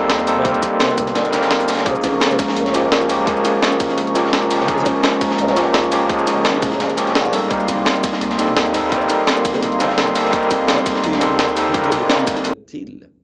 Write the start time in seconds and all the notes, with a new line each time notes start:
Already playing: G3 A#3 C4 D#4 A4 A#4 D#5 C6
0.09 D#2 A#4, snare, closed hi-hat
0.19 snare, shaker
0.26 G3 A#3 C4 D#4 A4, open hi-hat, shaker
0.42 G3 A#3 C4 D#4 G4, kick, closed hi-hat
0.47 A#4
0.54 closed hi-hat, shaker
0.62 G3, kick, snare, closed hi-hat, shaker
0.80 C4, snare, closed hi-hat
0.90 shaker
0.98 G1 G3, kick, closed hi-hat, shaker
1.07 snare, closed hi-hat
1.15 G3, snare, closed hi-hat
1.25 closed hi-hat, shaker
1.30 G3 A#3 C4 D#4, snare, closed hi-hat, shaker
1.36 A#4
1.42 snare, closed hi-hat
1.51 A#4, snare, closed hi-hat
1.60 snare, closed hi-hat, shaker
1.68 D#4, snare, closed hi-hat, open hi-hat, shaker
1.73 snare, closed hi-hat
1.77 snare, closed hi-hat
1.83 A#1 F3 G#3 A#3 C#4 A#4 A#5 C#6, kick, closed hi-hat
1.89 G#4
1.95 shaker
2.04 C#4, kick, snare, closed hi-hat, ride, shaker
2.20 C#4, snare, closed hi-hat
2.31 closed hi-hat, shaker
2.38 G#3, kick, snare, closed hi-hat, ride, shaker
2.48 snare
2.56 C2 G#3, closed hi-hat
2.66 snare, closed hi-hat
2.73 A#1 F3 G#3 A#3 C#4 F4 G4, snare, closed hi-hat, ride, shaker
2.92 C#2 A#4, snare, closed hi-hat
3.01 snare, shaker
3.08 F3 G#3 A#3 C#4 F4 G4, closed hi-hat, open hi-hat, ride, shaker
3.25 F3 G#3 A#3 C#4, kick, closed hi-hat
3.30 G#4
3.37 shaker
3.45 G#3, snare, closed hi-hat, ride, shaker
3.62 C#4, snare, closed hi-hat
3.72 shaker
3.79 F1 G#3, kick, closed hi-hat, ride, shaker
3.90 snare, closed hi-hat
3.98 G#3, closed hi-hat
4.07 closed hi-hat
4.14 F3 G#3 A#3 C#4 F4 G4, snare, closed hi-hat, ride, shaker
4.26 snare
4.33 A#4, snare, closed hi-hat
4.42 snare, shaker
4.49 F3 G#3 A#3 C#4 F4 G4, snare, closed hi-hat, open hi-hat, ride, shaker
4.60 snare
4.66 A#1 F3 G#3 A#3 C#4, kick, closed hi-hat
4.71 G#4
4.78 shaker
4.85 C#4, kick, snare, closed hi-hat, ride, shaker
5.03 C#4, snare, closed hi-hat
5.13 closed hi-hat, shaker
5.20 G#3, kick, snare, closed hi-hat, ride, shaker
5.31 snare
5.38 C2 G#3, closed hi-hat
5.47 snare, closed hi-hat
5.55 A#1 F3 G#3 A#3 C#4 F4 G4, snare, closed hi-hat, ride, shaker
5.74 C#2 A#4, snare, closed hi-hat
5.84 snare, shaker
5.91 F3 G#3 A#3 C#4 F4 G4, closed hi-hat, open hi-hat, ride, shaker
6.07 F3 G#3 A#3 C#4, kick, closed hi-hat
6.12 G#4
6.19 shaker
6.27 G#3, snare, closed hi-hat, ride, shaker
6.44 C#4, snare, closed hi-hat
6.54 shaker
6.62 F1 G#3, kick, closed hi-hat, ride, shaker
6.72 snare, closed hi-hat
6.80 G#3, snare, closed hi-hat
6.90 closed hi-hat, shaker
6.96 F3 G#3 A#3 C#4 G4, snare, closed hi-hat, ride, shaker
7.07 snare, closed hi-hat
7.15 G#4, snare, closed hi-hat
7.25 snare, shaker
7.32 G3 A#3 C4 D#4 A4 D#5 C6, open hi-hat, ride, shaker
7.48 C2 G3 A#3 C4 D#4, kick, closed hi-hat
7.53 A#4
7.60 shaker
7.68 C4, kick, snare, closed hi-hat, ride, shaker
7.85 C4, snare, closed hi-hat
7.95 closed hi-hat, shaker
8.03 G3, kick, snare, closed hi-hat, ride, shaker
8.13 snare
8.21 D2 G3, closed hi-hat
8.30 snare, closed hi-hat
8.38 C2 G3 A#3 C4 D#4 A4, snare, closed hi-hat, ride, shaker
8.56 D#2 A#4, snare, closed hi-hat
8.66 snare, shaker
8.73 G3 A#3 C4 D#4 A4, closed hi-hat, open hi-hat, ride, shaker
8.89 G3 A#3 C4 D#4, kick, closed hi-hat
8.94 A#4
9.01 shaker
9.08 G3, snare, closed hi-hat, ride, shaker
9.27 C4, snare, closed hi-hat
9.37 shaker
9.45 G1 G3, kick, closed hi-hat, ride, shaker
9.54 snare, closed hi-hat
9.62 G3, closed hi-hat
9.72 closed hi-hat
9.79 G3 A#3 C4 D#4 A4, snare, closed hi-hat, ride, shaker
9.90 snare
9.98 A#4, snare, closed hi-hat
10.07 snare, shaker
10.14 G3 A#3 C4 D#4 A4, snare, closed hi-hat, open hi-hat, ride, shaker
10.25 snare
10.30 C2 G3 A#3 C4 D#4, kick, closed hi-hat
10.36 A#4
10.43 shaker
10.51 C4, kick, snare, closed hi-hat, ride, shaker
10.67 C4, snare, closed hi-hat
10.78 closed hi-hat, shaker
10.86 G3, kick, snare, closed hi-hat, ride, shaker
10.96 snare
11.03 D2 G3, closed hi-hat
11.13 snare, closed hi-hat
11.20 C2 G3 A#3 C4 D#4 A4, snare, closed hi-hat, ride, shaker
11.39 D#2 A#4, snare, closed hi-hat
11.48 snare, shaker
11.55 G3 A#3 C4 D#4 A4, closed hi-hat, open hi-hat, ride, shaker
11.72 G3 A#3 C4 D#4, kick, closed hi-hat
11.77 A#4
11.84 closed hi-hat, shaker
11.92 G3, kick, snare, closed hi-hat, ride, shaker
12.09 C4, snare, closed hi-hat
12.19 shaker
12.27 G1 G3, kick, closed hi-hat, ride, shaker
12.36 snare, closed hi-hat
12.44 G3, closed hi-hat